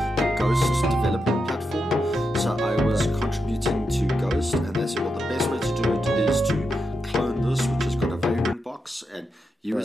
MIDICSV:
0, 0, Header, 1, 7, 480
1, 0, Start_track
1, 0, Key_signature, -4, "minor"
1, 0, Tempo, 435098
1, 1642, Time_signature, 4, 2, 24, 8
1, 9415, End_track
2, 0, Start_track
2, 0, Title_t, "Flute"
2, 0, Program_c, 0, 73
2, 0, Note_on_c, 0, 79, 89
2, 196, Note_off_c, 0, 79, 0
2, 217, Note_on_c, 0, 77, 91
2, 451, Note_on_c, 0, 84, 106
2, 468, Note_off_c, 0, 77, 0
2, 1167, Note_off_c, 0, 84, 0
2, 9415, End_track
3, 0, Start_track
3, 0, Title_t, "Cuban tres"
3, 0, Program_c, 1, 25
3, 0, Note_on_c, 1, 60, 84
3, 191, Note_off_c, 1, 60, 0
3, 212, Note_on_c, 1, 63, 71
3, 673, Note_off_c, 1, 63, 0
3, 693, Note_on_c, 1, 72, 63
3, 921, Note_off_c, 1, 72, 0
3, 929, Note_on_c, 1, 67, 81
3, 1391, Note_off_c, 1, 67, 0
3, 1412, Note_on_c, 1, 63, 75
3, 1640, Note_off_c, 1, 63, 0
3, 1890, Note_on_c, 1, 68, 87
3, 2333, Note_off_c, 1, 68, 0
3, 2367, Note_on_c, 1, 72, 85
3, 2812, Note_off_c, 1, 72, 0
3, 2850, Note_on_c, 1, 73, 93
3, 3293, Note_off_c, 1, 73, 0
3, 5728, Note_on_c, 1, 70, 85
3, 6173, Note_off_c, 1, 70, 0
3, 6206, Note_on_c, 1, 72, 83
3, 6652, Note_off_c, 1, 72, 0
3, 6685, Note_on_c, 1, 73, 108
3, 7131, Note_off_c, 1, 73, 0
3, 9415, End_track
4, 0, Start_track
4, 0, Title_t, "Nylon-string guitar"
4, 0, Program_c, 2, 24
4, 0, Note_on_c, 2, 56, 68
4, 0, Note_on_c, 2, 60, 74
4, 0, Note_on_c, 2, 65, 67
4, 177, Note_off_c, 2, 56, 0
4, 190, Note_on_c, 2, 56, 66
4, 192, Note_off_c, 2, 60, 0
4, 198, Note_off_c, 2, 65, 0
4, 203, Note_on_c, 2, 60, 70
4, 214, Note_on_c, 2, 65, 74
4, 414, Note_off_c, 2, 65, 0
4, 426, Note_off_c, 2, 56, 0
4, 427, Note_on_c, 2, 65, 57
4, 433, Note_off_c, 2, 60, 0
4, 453, Note_on_c, 2, 60, 42
4, 665, Note_off_c, 2, 65, 0
4, 666, Note_on_c, 2, 48, 64
4, 673, Note_on_c, 2, 53, 72
4, 674, Note_off_c, 2, 60, 0
4, 679, Note_on_c, 2, 58, 73
4, 687, Note_on_c, 2, 60, 68
4, 689, Note_on_c, 2, 65, 84
4, 895, Note_off_c, 2, 65, 0
4, 904, Note_off_c, 2, 48, 0
4, 908, Note_off_c, 2, 53, 0
4, 908, Note_on_c, 2, 65, 47
4, 911, Note_off_c, 2, 58, 0
4, 911, Note_off_c, 2, 60, 0
4, 925, Note_on_c, 2, 60, 50
4, 932, Note_on_c, 2, 58, 38
4, 1144, Note_off_c, 2, 60, 0
4, 1145, Note_off_c, 2, 58, 0
4, 1145, Note_off_c, 2, 65, 0
4, 1387, Note_on_c, 2, 65, 57
4, 1401, Note_on_c, 2, 60, 50
4, 1412, Note_on_c, 2, 58, 45
4, 1625, Note_off_c, 2, 65, 0
4, 1625, Note_on_c, 2, 48, 71
4, 1632, Note_off_c, 2, 60, 0
4, 1633, Note_on_c, 2, 51, 63
4, 1637, Note_off_c, 2, 58, 0
4, 1641, Note_on_c, 2, 56, 62
4, 1645, Note_on_c, 2, 60, 69
4, 1648, Note_on_c, 2, 65, 66
4, 2094, Note_off_c, 2, 48, 0
4, 2103, Note_off_c, 2, 51, 0
4, 2108, Note_on_c, 2, 48, 60
4, 2109, Note_off_c, 2, 56, 0
4, 2114, Note_off_c, 2, 60, 0
4, 2115, Note_off_c, 2, 65, 0
4, 2116, Note_on_c, 2, 51, 74
4, 2122, Note_on_c, 2, 56, 73
4, 2128, Note_on_c, 2, 60, 81
4, 2134, Note_on_c, 2, 65, 82
4, 2335, Note_off_c, 2, 65, 0
4, 2346, Note_off_c, 2, 48, 0
4, 2348, Note_off_c, 2, 60, 0
4, 2349, Note_on_c, 2, 65, 51
4, 2350, Note_off_c, 2, 51, 0
4, 2353, Note_off_c, 2, 56, 0
4, 2361, Note_on_c, 2, 60, 46
4, 2373, Note_on_c, 2, 56, 40
4, 2584, Note_off_c, 2, 56, 0
4, 2585, Note_on_c, 2, 53, 68
4, 2586, Note_off_c, 2, 65, 0
4, 2592, Note_off_c, 2, 60, 0
4, 2598, Note_on_c, 2, 56, 62
4, 2607, Note_on_c, 2, 61, 60
4, 2614, Note_on_c, 2, 65, 76
4, 2819, Note_off_c, 2, 65, 0
4, 2825, Note_off_c, 2, 53, 0
4, 2831, Note_off_c, 2, 56, 0
4, 2832, Note_on_c, 2, 65, 45
4, 2835, Note_off_c, 2, 61, 0
4, 2847, Note_on_c, 2, 61, 46
4, 2859, Note_on_c, 2, 56, 33
4, 3067, Note_off_c, 2, 56, 0
4, 3067, Note_off_c, 2, 61, 0
4, 3068, Note_off_c, 2, 65, 0
4, 3314, Note_on_c, 2, 65, 57
4, 3327, Note_on_c, 2, 61, 49
4, 3337, Note_on_c, 2, 56, 42
4, 3538, Note_off_c, 2, 56, 0
4, 3549, Note_off_c, 2, 65, 0
4, 3551, Note_on_c, 2, 56, 69
4, 3556, Note_off_c, 2, 61, 0
4, 3563, Note_on_c, 2, 60, 67
4, 3576, Note_on_c, 2, 65, 75
4, 4016, Note_off_c, 2, 56, 0
4, 4029, Note_on_c, 2, 56, 60
4, 4030, Note_off_c, 2, 60, 0
4, 4041, Note_off_c, 2, 65, 0
4, 4043, Note_on_c, 2, 60, 84
4, 4055, Note_on_c, 2, 65, 77
4, 4259, Note_off_c, 2, 65, 0
4, 4267, Note_off_c, 2, 56, 0
4, 4273, Note_on_c, 2, 65, 49
4, 4274, Note_off_c, 2, 60, 0
4, 4295, Note_on_c, 2, 60, 46
4, 4509, Note_off_c, 2, 65, 0
4, 4512, Note_on_c, 2, 48, 69
4, 4516, Note_off_c, 2, 60, 0
4, 4517, Note_on_c, 2, 53, 67
4, 4521, Note_on_c, 2, 58, 65
4, 4529, Note_on_c, 2, 60, 73
4, 4538, Note_on_c, 2, 65, 82
4, 4741, Note_off_c, 2, 65, 0
4, 4748, Note_off_c, 2, 48, 0
4, 4751, Note_off_c, 2, 53, 0
4, 4753, Note_off_c, 2, 58, 0
4, 4754, Note_off_c, 2, 60, 0
4, 4754, Note_on_c, 2, 65, 42
4, 4767, Note_on_c, 2, 60, 41
4, 4778, Note_on_c, 2, 58, 41
4, 4989, Note_off_c, 2, 65, 0
4, 4992, Note_off_c, 2, 58, 0
4, 4996, Note_off_c, 2, 60, 0
4, 5242, Note_on_c, 2, 65, 55
4, 5256, Note_on_c, 2, 60, 47
4, 5264, Note_on_c, 2, 58, 46
4, 5474, Note_off_c, 2, 65, 0
4, 5475, Note_on_c, 2, 48, 72
4, 5481, Note_off_c, 2, 60, 0
4, 5481, Note_on_c, 2, 51, 69
4, 5485, Note_off_c, 2, 58, 0
4, 5489, Note_on_c, 2, 56, 66
4, 5493, Note_on_c, 2, 60, 67
4, 5496, Note_on_c, 2, 65, 79
4, 5943, Note_off_c, 2, 48, 0
4, 5949, Note_off_c, 2, 51, 0
4, 5956, Note_on_c, 2, 48, 67
4, 5957, Note_off_c, 2, 56, 0
4, 5959, Note_off_c, 2, 60, 0
4, 5961, Note_off_c, 2, 65, 0
4, 5963, Note_on_c, 2, 51, 69
4, 5971, Note_on_c, 2, 56, 76
4, 5973, Note_on_c, 2, 60, 83
4, 5982, Note_on_c, 2, 65, 86
4, 6187, Note_off_c, 2, 65, 0
4, 6191, Note_off_c, 2, 48, 0
4, 6194, Note_off_c, 2, 51, 0
4, 6198, Note_off_c, 2, 56, 0
4, 6199, Note_off_c, 2, 60, 0
4, 6200, Note_on_c, 2, 65, 52
4, 6214, Note_on_c, 2, 60, 51
4, 6227, Note_on_c, 2, 56, 43
4, 6427, Note_off_c, 2, 56, 0
4, 6431, Note_on_c, 2, 53, 70
4, 6433, Note_off_c, 2, 65, 0
4, 6440, Note_off_c, 2, 60, 0
4, 6441, Note_on_c, 2, 56, 75
4, 6448, Note_on_c, 2, 61, 72
4, 6458, Note_on_c, 2, 65, 71
4, 6661, Note_off_c, 2, 65, 0
4, 6668, Note_off_c, 2, 53, 0
4, 6672, Note_off_c, 2, 61, 0
4, 6673, Note_off_c, 2, 56, 0
4, 6675, Note_on_c, 2, 65, 42
4, 6685, Note_on_c, 2, 61, 44
4, 6696, Note_on_c, 2, 56, 41
4, 6907, Note_off_c, 2, 56, 0
4, 6910, Note_off_c, 2, 61, 0
4, 6910, Note_off_c, 2, 65, 0
4, 7156, Note_on_c, 2, 65, 50
4, 7169, Note_on_c, 2, 61, 58
4, 7179, Note_on_c, 2, 56, 41
4, 7379, Note_off_c, 2, 56, 0
4, 7390, Note_off_c, 2, 65, 0
4, 7392, Note_on_c, 2, 56, 60
4, 7397, Note_off_c, 2, 61, 0
4, 7404, Note_on_c, 2, 60, 70
4, 7419, Note_on_c, 2, 65, 72
4, 7862, Note_off_c, 2, 56, 0
4, 7874, Note_off_c, 2, 60, 0
4, 7875, Note_on_c, 2, 56, 79
4, 7882, Note_off_c, 2, 65, 0
4, 7890, Note_on_c, 2, 60, 74
4, 7901, Note_on_c, 2, 65, 83
4, 8103, Note_off_c, 2, 65, 0
4, 8110, Note_off_c, 2, 56, 0
4, 8116, Note_on_c, 2, 65, 49
4, 8117, Note_off_c, 2, 60, 0
4, 8141, Note_on_c, 2, 60, 39
4, 8350, Note_off_c, 2, 65, 0
4, 8357, Note_on_c, 2, 48, 70
4, 8362, Note_off_c, 2, 60, 0
4, 8366, Note_on_c, 2, 53, 72
4, 8371, Note_on_c, 2, 58, 77
4, 8377, Note_on_c, 2, 60, 77
4, 8383, Note_on_c, 2, 65, 69
4, 8586, Note_off_c, 2, 65, 0
4, 8590, Note_off_c, 2, 48, 0
4, 8595, Note_off_c, 2, 53, 0
4, 8598, Note_off_c, 2, 58, 0
4, 8599, Note_on_c, 2, 65, 46
4, 8601, Note_off_c, 2, 60, 0
4, 8613, Note_on_c, 2, 60, 44
4, 8624, Note_on_c, 2, 58, 39
4, 8830, Note_off_c, 2, 58, 0
4, 8832, Note_off_c, 2, 60, 0
4, 8832, Note_off_c, 2, 65, 0
4, 9081, Note_on_c, 2, 65, 52
4, 9094, Note_on_c, 2, 60, 47
4, 9106, Note_on_c, 2, 58, 45
4, 9312, Note_off_c, 2, 65, 0
4, 9315, Note_on_c, 2, 48, 66
4, 9319, Note_off_c, 2, 60, 0
4, 9322, Note_on_c, 2, 51, 75
4, 9325, Note_off_c, 2, 58, 0
4, 9329, Note_on_c, 2, 56, 75
4, 9335, Note_on_c, 2, 60, 62
4, 9343, Note_on_c, 2, 65, 71
4, 9415, Note_off_c, 2, 48, 0
4, 9415, Note_off_c, 2, 51, 0
4, 9415, Note_off_c, 2, 56, 0
4, 9415, Note_off_c, 2, 60, 0
4, 9415, Note_off_c, 2, 65, 0
4, 9415, End_track
5, 0, Start_track
5, 0, Title_t, "Upright bass"
5, 0, Program_c, 3, 32
5, 0, Note_on_c, 3, 32, 96
5, 370, Note_off_c, 3, 32, 0
5, 434, Note_on_c, 3, 36, 95
5, 1114, Note_off_c, 3, 36, 0
5, 1153, Note_on_c, 3, 41, 96
5, 2290, Note_off_c, 3, 41, 0
5, 2358, Note_on_c, 3, 34, 86
5, 3037, Note_off_c, 3, 34, 0
5, 3076, Note_on_c, 3, 32, 87
5, 4212, Note_off_c, 3, 32, 0
5, 4271, Note_on_c, 3, 36, 90
5, 4724, Note_off_c, 3, 36, 0
5, 4760, Note_on_c, 3, 39, 77
5, 4985, Note_off_c, 3, 39, 0
5, 4998, Note_on_c, 3, 41, 91
5, 6133, Note_off_c, 3, 41, 0
5, 6205, Note_on_c, 3, 34, 89
5, 6881, Note_off_c, 3, 34, 0
5, 6919, Note_on_c, 3, 32, 79
5, 8053, Note_off_c, 3, 32, 0
5, 8124, Note_on_c, 3, 36, 91
5, 8799, Note_off_c, 3, 36, 0
5, 8844, Note_on_c, 3, 41, 89
5, 9415, Note_off_c, 3, 41, 0
5, 9415, End_track
6, 0, Start_track
6, 0, Title_t, "Muted nylon-string guitar strokes"
6, 1150, Note_on_c, 9, 29, 66
6, 1261, Note_off_c, 9, 29, 0
6, 3073, Note_on_c, 9, 29, 64
6, 3183, Note_off_c, 9, 29, 0
6, 4996, Note_on_c, 9, 29, 74
6, 5106, Note_off_c, 9, 29, 0
6, 6914, Note_on_c, 9, 29, 65
6, 7025, Note_off_c, 9, 29, 0
6, 8836, Note_on_c, 9, 29, 60
6, 8947, Note_off_c, 9, 29, 0
6, 9415, End_track
7, 0, Start_track
7, 0, Title_t, "Drums"
7, 193, Note_on_c, 9, 63, 93
7, 199, Note_on_c, 9, 60, 59
7, 203, Note_on_c, 9, 75, 62
7, 206, Note_on_c, 9, 65, 98
7, 206, Note_on_c, 9, 66, 61
7, 303, Note_off_c, 9, 63, 0
7, 309, Note_off_c, 9, 60, 0
7, 313, Note_off_c, 9, 75, 0
7, 317, Note_off_c, 9, 65, 0
7, 317, Note_off_c, 9, 66, 0
7, 435, Note_on_c, 9, 63, 38
7, 443, Note_on_c, 9, 60, 36
7, 443, Note_on_c, 9, 65, 64
7, 546, Note_off_c, 9, 63, 0
7, 554, Note_off_c, 9, 60, 0
7, 554, Note_off_c, 9, 65, 0
7, 680, Note_on_c, 9, 63, 89
7, 684, Note_on_c, 9, 60, 68
7, 790, Note_off_c, 9, 63, 0
7, 795, Note_off_c, 9, 60, 0
7, 917, Note_on_c, 9, 60, 83
7, 919, Note_on_c, 9, 65, 77
7, 921, Note_on_c, 9, 63, 73
7, 926, Note_on_c, 9, 75, 66
7, 1028, Note_off_c, 9, 60, 0
7, 1029, Note_off_c, 9, 65, 0
7, 1031, Note_off_c, 9, 63, 0
7, 1036, Note_off_c, 9, 75, 0
7, 1151, Note_on_c, 9, 64, 70
7, 1152, Note_on_c, 9, 65, 66
7, 1261, Note_off_c, 9, 64, 0
7, 1262, Note_off_c, 9, 65, 0
7, 1393, Note_on_c, 9, 64, 91
7, 1400, Note_on_c, 9, 61, 69
7, 1401, Note_on_c, 9, 66, 99
7, 1503, Note_off_c, 9, 64, 0
7, 1510, Note_off_c, 9, 61, 0
7, 1511, Note_off_c, 9, 66, 0
7, 1633, Note_on_c, 9, 63, 33
7, 1635, Note_on_c, 9, 65, 91
7, 1638, Note_on_c, 9, 60, 68
7, 1743, Note_off_c, 9, 63, 0
7, 1746, Note_off_c, 9, 65, 0
7, 1749, Note_off_c, 9, 60, 0
7, 1873, Note_on_c, 9, 63, 42
7, 1983, Note_off_c, 9, 63, 0
7, 2107, Note_on_c, 9, 63, 94
7, 2118, Note_on_c, 9, 60, 59
7, 2118, Note_on_c, 9, 65, 67
7, 2118, Note_on_c, 9, 66, 53
7, 2217, Note_off_c, 9, 63, 0
7, 2228, Note_off_c, 9, 60, 0
7, 2228, Note_off_c, 9, 65, 0
7, 2228, Note_off_c, 9, 66, 0
7, 2347, Note_on_c, 9, 63, 36
7, 2355, Note_on_c, 9, 65, 65
7, 2457, Note_off_c, 9, 63, 0
7, 2465, Note_off_c, 9, 65, 0
7, 2587, Note_on_c, 9, 63, 31
7, 2587, Note_on_c, 9, 64, 81
7, 2595, Note_on_c, 9, 60, 65
7, 2595, Note_on_c, 9, 65, 91
7, 2697, Note_off_c, 9, 63, 0
7, 2697, Note_off_c, 9, 64, 0
7, 2705, Note_off_c, 9, 65, 0
7, 2706, Note_off_c, 9, 60, 0
7, 2829, Note_on_c, 9, 63, 33
7, 2940, Note_off_c, 9, 63, 0
7, 3063, Note_on_c, 9, 63, 76
7, 3074, Note_on_c, 9, 65, 64
7, 3074, Note_on_c, 9, 66, 73
7, 3077, Note_on_c, 9, 60, 69
7, 3077, Note_on_c, 9, 61, 82
7, 3174, Note_off_c, 9, 63, 0
7, 3184, Note_off_c, 9, 65, 0
7, 3184, Note_off_c, 9, 66, 0
7, 3188, Note_off_c, 9, 60, 0
7, 3188, Note_off_c, 9, 61, 0
7, 3306, Note_on_c, 9, 63, 73
7, 3314, Note_on_c, 9, 65, 91
7, 3416, Note_off_c, 9, 63, 0
7, 3425, Note_off_c, 9, 65, 0
7, 3548, Note_on_c, 9, 63, 31
7, 3549, Note_on_c, 9, 65, 69
7, 3558, Note_on_c, 9, 60, 60
7, 3658, Note_off_c, 9, 63, 0
7, 3660, Note_off_c, 9, 65, 0
7, 3668, Note_off_c, 9, 60, 0
7, 3794, Note_on_c, 9, 63, 37
7, 3803, Note_on_c, 9, 60, 31
7, 3905, Note_off_c, 9, 63, 0
7, 3913, Note_off_c, 9, 60, 0
7, 4034, Note_on_c, 9, 65, 86
7, 4034, Note_on_c, 9, 66, 64
7, 4039, Note_on_c, 9, 63, 84
7, 4041, Note_on_c, 9, 60, 59
7, 4145, Note_off_c, 9, 65, 0
7, 4145, Note_off_c, 9, 66, 0
7, 4150, Note_off_c, 9, 63, 0
7, 4151, Note_off_c, 9, 60, 0
7, 4280, Note_on_c, 9, 60, 36
7, 4282, Note_on_c, 9, 63, 35
7, 4391, Note_off_c, 9, 60, 0
7, 4392, Note_off_c, 9, 63, 0
7, 4515, Note_on_c, 9, 65, 72
7, 4518, Note_on_c, 9, 63, 34
7, 4521, Note_on_c, 9, 60, 65
7, 4625, Note_off_c, 9, 65, 0
7, 4628, Note_off_c, 9, 63, 0
7, 4631, Note_off_c, 9, 60, 0
7, 4753, Note_on_c, 9, 65, 89
7, 4759, Note_on_c, 9, 60, 36
7, 4764, Note_on_c, 9, 63, 34
7, 4864, Note_off_c, 9, 65, 0
7, 4870, Note_off_c, 9, 60, 0
7, 4874, Note_off_c, 9, 63, 0
7, 4996, Note_on_c, 9, 63, 75
7, 4998, Note_on_c, 9, 60, 70
7, 4998, Note_on_c, 9, 61, 88
7, 5003, Note_on_c, 9, 66, 78
7, 5107, Note_off_c, 9, 63, 0
7, 5108, Note_off_c, 9, 60, 0
7, 5108, Note_off_c, 9, 61, 0
7, 5114, Note_off_c, 9, 66, 0
7, 5237, Note_on_c, 9, 65, 67
7, 5240, Note_on_c, 9, 63, 70
7, 5347, Note_off_c, 9, 65, 0
7, 5350, Note_off_c, 9, 63, 0
7, 5477, Note_on_c, 9, 65, 88
7, 5481, Note_on_c, 9, 60, 63
7, 5482, Note_on_c, 9, 63, 33
7, 5588, Note_off_c, 9, 65, 0
7, 5591, Note_off_c, 9, 60, 0
7, 5592, Note_off_c, 9, 63, 0
7, 5723, Note_on_c, 9, 63, 38
7, 5833, Note_off_c, 9, 63, 0
7, 5957, Note_on_c, 9, 60, 58
7, 5957, Note_on_c, 9, 65, 71
7, 5957, Note_on_c, 9, 66, 61
7, 5959, Note_on_c, 9, 63, 87
7, 6067, Note_off_c, 9, 60, 0
7, 6067, Note_off_c, 9, 65, 0
7, 6067, Note_off_c, 9, 66, 0
7, 6069, Note_off_c, 9, 63, 0
7, 6197, Note_on_c, 9, 65, 73
7, 6205, Note_on_c, 9, 63, 36
7, 6307, Note_off_c, 9, 65, 0
7, 6316, Note_off_c, 9, 63, 0
7, 6438, Note_on_c, 9, 65, 99
7, 6439, Note_on_c, 9, 60, 66
7, 6446, Note_on_c, 9, 63, 29
7, 6446, Note_on_c, 9, 64, 78
7, 6548, Note_off_c, 9, 65, 0
7, 6549, Note_off_c, 9, 60, 0
7, 6556, Note_off_c, 9, 63, 0
7, 6556, Note_off_c, 9, 64, 0
7, 6692, Note_on_c, 9, 63, 36
7, 6692, Note_on_c, 9, 64, 70
7, 6802, Note_off_c, 9, 63, 0
7, 6802, Note_off_c, 9, 64, 0
7, 6922, Note_on_c, 9, 60, 64
7, 6922, Note_on_c, 9, 61, 86
7, 6925, Note_on_c, 9, 65, 58
7, 6925, Note_on_c, 9, 66, 80
7, 6930, Note_on_c, 9, 63, 63
7, 7033, Note_off_c, 9, 60, 0
7, 7033, Note_off_c, 9, 61, 0
7, 7036, Note_off_c, 9, 65, 0
7, 7036, Note_off_c, 9, 66, 0
7, 7041, Note_off_c, 9, 63, 0
7, 7161, Note_on_c, 9, 63, 84
7, 7168, Note_on_c, 9, 65, 101
7, 7272, Note_off_c, 9, 63, 0
7, 7278, Note_off_c, 9, 65, 0
7, 7400, Note_on_c, 9, 60, 61
7, 7404, Note_on_c, 9, 63, 33
7, 7415, Note_on_c, 9, 65, 71
7, 7510, Note_off_c, 9, 60, 0
7, 7514, Note_off_c, 9, 63, 0
7, 7525, Note_off_c, 9, 65, 0
7, 7645, Note_on_c, 9, 60, 33
7, 7645, Note_on_c, 9, 63, 39
7, 7755, Note_off_c, 9, 60, 0
7, 7755, Note_off_c, 9, 63, 0
7, 7878, Note_on_c, 9, 63, 93
7, 7883, Note_on_c, 9, 60, 53
7, 7893, Note_on_c, 9, 65, 91
7, 7893, Note_on_c, 9, 66, 54
7, 7988, Note_off_c, 9, 63, 0
7, 7993, Note_off_c, 9, 60, 0
7, 8004, Note_off_c, 9, 65, 0
7, 8004, Note_off_c, 9, 66, 0
7, 8132, Note_on_c, 9, 60, 34
7, 8133, Note_on_c, 9, 63, 33
7, 8242, Note_off_c, 9, 60, 0
7, 8243, Note_off_c, 9, 63, 0
7, 8363, Note_on_c, 9, 63, 33
7, 8370, Note_on_c, 9, 60, 65
7, 8375, Note_on_c, 9, 65, 74
7, 8473, Note_off_c, 9, 63, 0
7, 8480, Note_off_c, 9, 60, 0
7, 8486, Note_off_c, 9, 65, 0
7, 8602, Note_on_c, 9, 63, 30
7, 8608, Note_on_c, 9, 60, 36
7, 8612, Note_on_c, 9, 65, 93
7, 8712, Note_off_c, 9, 63, 0
7, 8718, Note_off_c, 9, 60, 0
7, 8722, Note_off_c, 9, 65, 0
7, 8840, Note_on_c, 9, 63, 64
7, 8847, Note_on_c, 9, 60, 72
7, 8847, Note_on_c, 9, 61, 78
7, 8848, Note_on_c, 9, 66, 75
7, 8951, Note_off_c, 9, 63, 0
7, 8957, Note_off_c, 9, 60, 0
7, 8957, Note_off_c, 9, 61, 0
7, 8958, Note_off_c, 9, 66, 0
7, 9080, Note_on_c, 9, 63, 98
7, 9081, Note_on_c, 9, 65, 70
7, 9190, Note_off_c, 9, 63, 0
7, 9192, Note_off_c, 9, 65, 0
7, 9246, Note_on_c, 9, 64, 76
7, 9323, Note_on_c, 9, 60, 66
7, 9323, Note_on_c, 9, 65, 103
7, 9324, Note_on_c, 9, 63, 30
7, 9356, Note_off_c, 9, 64, 0
7, 9415, Note_off_c, 9, 60, 0
7, 9415, Note_off_c, 9, 63, 0
7, 9415, Note_off_c, 9, 65, 0
7, 9415, End_track
0, 0, End_of_file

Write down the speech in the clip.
the Ghost development platform. So I was Right. contributing to Ghost, and they said, well, the best way to do it is to clone this, which has got a Vagrant box, and you Right.